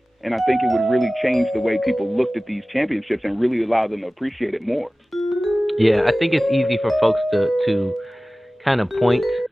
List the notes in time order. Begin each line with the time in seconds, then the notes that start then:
0.38 F#5
0.70 E5
1.01 D#5
1.34 C#5
1.84 B4
5.12 F4
5.32 F#4
5.44 G#4
5.94 A#4
6.07 C5
6.38 C#5
6.90 D#5
7.33 B4
8.91 G4
9.11 A4
9.23 B4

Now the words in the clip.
And I think it would really change the way people looked at these championships and really allow them to appreciate it more. Yeah, I think it's easy for folks to to kind of point